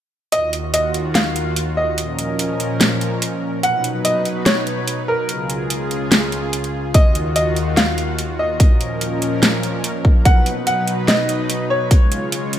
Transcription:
0.32 D#2 D#3 F4 F#4 D#5, closed hi-hat
0.53 closed hi-hat
0.74 D#5, closed hi-hat
0.94 closed hi-hat
1.15 F5, snare, closed hi-hat
1.36 closed hi-hat
1.56 closed hi-hat
1.77 D#5
1.98 A#2 F3 C#4 A#4, closed hi-hat
2.19 closed hi-hat
2.39 closed hi-hat
2.60 closed hi-hat
2.81 snare, closed hi-hat
3.01 closed hi-hat
3.22 closed hi-hat
3.63 B2 F#3 D#4 B4 F#5, closed hi-hat
3.84 closed hi-hat
4.05 D#5, closed hi-hat
4.25 closed hi-hat
4.46 C#5, snare, closed hi-hat
4.67 closed hi-hat
4.87 closed hi-hat
5.08 A#4
5.29 C#2 C#3 F4 G#4, closed hi-hat
5.50 closed hi-hat
5.70 closed hi-hat
5.91 closed hi-hat
6.12 snare, closed hi-hat
6.32 closed hi-hat
6.53 closed hi-hat
6.64 closed hi-hat
6.94 D#2 D#3 F4 F#4 D#5, kick, closed hi-hat
7.15 closed hi-hat
7.36 D#5, closed hi-hat
7.56 closed hi-hat
7.77 F5, snare, closed hi-hat
7.98 closed hi-hat
8.19 closed hi-hat
8.39 D#5
8.60 A#2 F3 C#4 A#4, kick, closed hi-hat
8.81 closed hi-hat
9.01 closed hi-hat
9.22 closed hi-hat
9.43 snare, closed hi-hat
9.63 closed hi-hat
9.84 closed hi-hat
10.05 kick
10.25 B2 F#3 D#4 B4 F#5, kick, closed hi-hat
10.46 closed hi-hat
10.67 F#5, closed hi-hat
10.87 closed hi-hat
11.08 D#5, snare, closed hi-hat
11.29 closed hi-hat
11.50 closed hi-hat
11.70 C#5
11.91 C#3 G#3 F4 C#5, kick, closed hi-hat
12.12 closed hi-hat
12.32 closed hi-hat
12.53 closed hi-hat

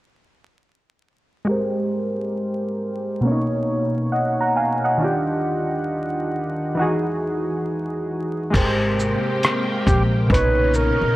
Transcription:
1.45 G#3 G4
1.49 A#4 C5
3.21 B2 A#3
3.25 C#4 C#5
3.32 D#4
4.12 D#5 F#5
4.41 F#5 A#5
4.56 F5 G#5
4.84 D#5 F#5
4.98 D#3 D4
5.02 F4 G4
6.75 E3 D#4
6.79 F#4 G#4
8.50 G#1 G#3 G4, kick, crash
8.55 C3 A#3 G4 A#4 C5, closed hi-hat
9.00 shaker
9.43 cross-stick, closed hi-hat
9.87 A#1 G4, kick, closed hi-hat, shaker
10.27 B1 A#2 B2 C#3 C#4 D#4, kick
10.31 D#4 B4 C#5, closed hi-hat
10.74 A#4, shaker
11.01 C#2

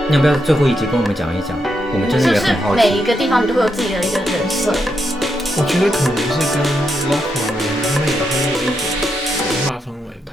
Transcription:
Already playing: D4 E4 F#4 A4 C#5 F#5
0.34 cross-stick
0.93 B4
1.06 cross-stick
1.64 G3 D4 F#4 G4 B4 F#5 B5
1.90 A4
2.12 A4
2.25 cross-stick
2.84 F#4
3.20 E4
3.68 cross-stick
3.79 B3 A4 B4 C#6, snare, closed hi-hat, riser
4.03 D4 A4 B4 C#5, open hi-hat
4.15 cross-stick, closed hi-hat
4.26 snare, closed hi-hat
4.39 D4 A4 B4 C#5
4.50 open hi-hat
4.63 closed hi-hat
4.74 D4 A4 B4 C#5, snare, closed hi-hat
4.87 cross-stick
4.98 open hi-hat
5.11 closed hi-hat
5.22 D4 A4 B4 C#5, snare, closed hi-hat
5.45 E4 F#5 A5, open hi-hat
5.58 E4 F#4 A4 D5, closed hi-hat
5.62 D4
5.69 snare, closed hi-hat
5.93 E4 F#4 A4 D5 F#5, open hi-hat
6.06 F#4, cross-stick, closed hi-hat
6.17 snare, closed hi-hat
6.30 E4 F#4 A4 D5
6.41 open hi-hat
6.53 closed hi-hat
6.65 E4 F#4 A4 D5, snare, closed hi-hat
6.88 open hi-hat
7.01 closed hi-hat
7.12 E4 F#4 A4 D5, snare, closed hi-hat
7.25 B4
7.36 D4 C#5, open hi-hat
7.49 D4 F#4 A4 C#5, cross-stick
7.60 snare, closed hi-hat
7.84 D4 F#4 A4 C#5, open hi-hat
7.96 cross-stick
8.07 snare, closed hi-hat
8.20 D4 F#4 A4 C#5
8.31 open hi-hat
8.44 closed hi-hat
8.55 D4 F#4 A4 B4 C#5, snare, closed hi-hat
8.68 cross-stick
8.79 open hi-hat
8.91 closed hi-hat
9.03 D4 F#4 A4 C#5, snare, closed hi-hat
9.26 G3 B5, open hi-hat
9.39 D4 F#4 G4 B4, closed hi-hat
9.50 snare, closed hi-hat

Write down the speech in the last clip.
你要不要最后一集跟我们讲一讲？我们真的也很好每一。个地方你都会有自己的一个人设？我觉得可能是跟 local 的人，他们有他们的一种 文化氛围吧。